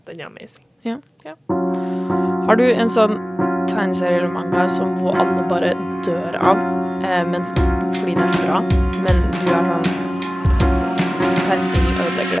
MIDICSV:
0, 0, Header, 1, 4, 480
1, 0, Start_track
1, 0, Key_signature, -6, "minor"
1, 0, Tempo, 759494
1, 941, Time_signature, 4, 2, 24, 8
1, 7828, End_track
2, 0, Start_track
2, 0, Title_t, "Felt piano"
2, 0, Program_c, 0, 0
2, 944, Note_on_c, 0, 54, 67
2, 950, Note_on_c, 0, 61, 57
2, 951, Note_on_c, 0, 65, 71
2, 1039, Control_c, 0, 64, 127
2, 1291, Note_off_c, 0, 54, 0
2, 1294, Note_off_c, 0, 61, 0
2, 1294, Note_off_c, 0, 65, 0
2, 1324, Note_on_c, 0, 54, 78
2, 1331, Note_on_c, 0, 61, 68
2, 1338, Note_on_c, 0, 65, 79
2, 2118, Note_off_c, 0, 54, 0
2, 2121, Note_off_c, 0, 61, 0
2, 2125, Note_off_c, 0, 65, 0
2, 2141, Note_on_c, 0, 54, 67
2, 2149, Note_on_c, 0, 61, 65
2, 2156, Note_on_c, 0, 65, 79
2, 2837, Note_off_c, 0, 54, 0
2, 2842, Note_off_c, 0, 61, 0
2, 2845, Note_off_c, 0, 65, 0
2, 2857, Note_on_c, 0, 54, 64
2, 2862, Note_on_c, 0, 61, 60
2, 2867, Note_on_c, 0, 65, 70
2, 3207, Note_off_c, 0, 54, 0
2, 3210, Note_off_c, 0, 61, 0
2, 3212, Note_off_c, 0, 65, 0
2, 3242, Note_on_c, 0, 54, 72
2, 3250, Note_on_c, 0, 61, 71
2, 3257, Note_on_c, 0, 65, 82
2, 4037, Note_off_c, 0, 54, 0
2, 4041, Note_off_c, 0, 61, 0
2, 4044, Note_off_c, 0, 65, 0
2, 4056, Note_on_c, 0, 54, 74
2, 4063, Note_on_c, 0, 61, 64
2, 4072, Note_on_c, 0, 65, 79
2, 4755, Note_off_c, 0, 54, 0
2, 4759, Note_off_c, 0, 61, 0
2, 4763, Note_off_c, 0, 65, 0
2, 4779, Note_on_c, 0, 54, 70
2, 4785, Note_on_c, 0, 61, 65
2, 4789, Note_on_c, 0, 65, 73
2, 5129, Note_off_c, 0, 54, 0
2, 5131, Note_off_c, 0, 61, 0
2, 5133, Note_off_c, 0, 65, 0
2, 5156, Note_on_c, 0, 54, 76
2, 5164, Note_on_c, 0, 61, 74
2, 5174, Note_on_c, 0, 65, 89
2, 5954, Note_off_c, 0, 54, 0
2, 5958, Note_off_c, 0, 61, 0
2, 5963, Note_off_c, 0, 65, 0
2, 5980, Note_on_c, 0, 54, 74
2, 5987, Note_on_c, 0, 61, 71
2, 5996, Note_on_c, 0, 65, 85
2, 6677, Note_off_c, 0, 54, 0
2, 6681, Note_off_c, 0, 61, 0
2, 6685, Note_off_c, 0, 65, 0
2, 6704, Note_on_c, 0, 54, 68
2, 6708, Note_on_c, 0, 61, 68
2, 6712, Note_on_c, 0, 65, 75
2, 7051, Note_off_c, 0, 54, 0
2, 7053, Note_off_c, 0, 61, 0
2, 7055, Note_off_c, 0, 65, 0
2, 7078, Note_on_c, 0, 54, 86
2, 7087, Note_on_c, 0, 61, 76
2, 7096, Note_on_c, 0, 65, 87
2, 7828, Note_off_c, 0, 54, 0
2, 7828, Note_off_c, 0, 61, 0
2, 7828, Note_off_c, 0, 65, 0
2, 7828, End_track
3, 0, Start_track
3, 0, Title_t, "Riser"
3, 0, Program_c, 1, 103
3, 4782, Note_on_c, 1, 60, 68
3, 7828, Note_off_c, 1, 60, 0
3, 7828, End_track
4, 0, Start_track
4, 0, Title_t, "Drums"
4, 4780, Note_on_c, 9, 42, 76
4, 4782, Note_on_c, 9, 36, 95
4, 4843, Note_off_c, 9, 42, 0
4, 4845, Note_off_c, 9, 36, 0
4, 5021, Note_on_c, 9, 42, 64
4, 5085, Note_off_c, 9, 42, 0
4, 5262, Note_on_c, 9, 42, 78
4, 5271, Note_on_c, 9, 38, 100
4, 5325, Note_off_c, 9, 42, 0
4, 5334, Note_off_c, 9, 38, 0
4, 5501, Note_on_c, 9, 36, 88
4, 5501, Note_on_c, 9, 42, 59
4, 5564, Note_off_c, 9, 42, 0
4, 5565, Note_off_c, 9, 36, 0
4, 5644, Note_on_c, 9, 42, 39
4, 5707, Note_off_c, 9, 42, 0
4, 5740, Note_on_c, 9, 42, 84
4, 5742, Note_on_c, 9, 36, 96
4, 5803, Note_off_c, 9, 42, 0
4, 5805, Note_off_c, 9, 36, 0
4, 5895, Note_on_c, 9, 38, 44
4, 5958, Note_off_c, 9, 38, 0
4, 5984, Note_on_c, 9, 42, 59
4, 6047, Note_off_c, 9, 42, 0
4, 6219, Note_on_c, 9, 42, 82
4, 6228, Note_on_c, 9, 38, 102
4, 6283, Note_off_c, 9, 42, 0
4, 6291, Note_off_c, 9, 38, 0
4, 6460, Note_on_c, 9, 42, 62
4, 6523, Note_off_c, 9, 42, 0
4, 6603, Note_on_c, 9, 36, 81
4, 6666, Note_off_c, 9, 36, 0
4, 6699, Note_on_c, 9, 42, 80
4, 6700, Note_on_c, 9, 36, 98
4, 6762, Note_off_c, 9, 42, 0
4, 6763, Note_off_c, 9, 36, 0
4, 6938, Note_on_c, 9, 42, 73
4, 6947, Note_on_c, 9, 38, 99
4, 7001, Note_off_c, 9, 42, 0
4, 7010, Note_off_c, 9, 38, 0
4, 7093, Note_on_c, 9, 38, 52
4, 7157, Note_off_c, 9, 38, 0
4, 7180, Note_on_c, 9, 42, 75
4, 7189, Note_on_c, 9, 38, 99
4, 7244, Note_off_c, 9, 42, 0
4, 7252, Note_off_c, 9, 38, 0
4, 7422, Note_on_c, 9, 36, 86
4, 7424, Note_on_c, 9, 42, 68
4, 7485, Note_off_c, 9, 36, 0
4, 7487, Note_off_c, 9, 42, 0
4, 7828, End_track
0, 0, End_of_file